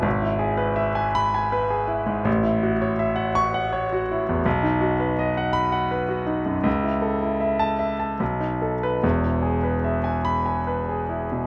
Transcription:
\new Staff \with { instrumentName = "Grand piano" } { \time 3/4 \key e \major \tempo 4 = 81 << { r4. b''8 r4 | r4. cis'''8 r4 | r4. b''8 r4 | r4 r16 a''8 r4 b'16 |
r4. b''8 r4 | } \\ { gis,,16 e'16 gis'16 b'16 e''16 gis''8 gis''16 b'16 gis'16 e'16 gis,16 | a,,16 e'16 fis'16 cis''16 e''16 fis''8 fis''16 cis''16 fis'16 e'16 e,16 | b,,16 dis'16 fis'16 b'16 dis''16 fis''8 fis''16 b'16 fis'16 dis'16 fis,16 | cis,16 e'16 a'16 e'16 e''8 e''16 a''16 b,,16 dis'16 a'8 |
<e,, e,>16 e'16 gis'16 b'16 e''16 gis''8 gis''16 b'16 gis'16 e'16 b,16 | } >> }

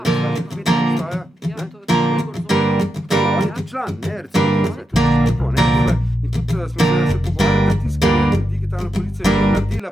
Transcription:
<<
  \new Staff \with { instrumentName = "Steel-string acoustic guitar" } { \clef bass \time 4/4 \key bes \lydian \tempo 4 = 98 <bes, d f bes f' bes'>8 <bes, d f>16 <bes, d f>16 <bes, d f bes f' bes'>8 <bes, d f>16 <bes, d f>8 <bes, d f>16 <bes, d f>8 <bes, d f bes f' bes'>8 <bes, d f>16 <bes, d f>16 | <g, d g bes d' bes'>8 <g, d g>16 <g, d g>16 <g, d g bes d' bes'>8 <g, d g>16 <g, d g>8 <g, d g>16 <g, d g>8 <g, d g bes d' bes'>8 <g, d g>8 | <bes, d f bes d' bes'>8 <bes, d f>8 <bes, d f bes d' bes'>8 <bes, d f>8 r16 <bes, d f>16 <bes, d f>8 <bes, d f bes d' bes'>8 <bes, d f>16 <bes, d f>16 | <g, d g bes d' bes'>8 <g, d g>8 <g, d g bes d' bes'>8 <g, d g>8 r16 <g, d g>16 <g, d g>8 <g, d g bes d' bes'>8 <g, d g>16 <g, d g>16 | }
  \new Staff \with { instrumentName = "Fingered electric bass" } { \clef bass \time 4/4 \key bes \lydian r1 | r1 | bes,,8. c,8. bes,,2 f,,8 | g,,8. d,8. g,,4. g,,8 g,,8 | }
>>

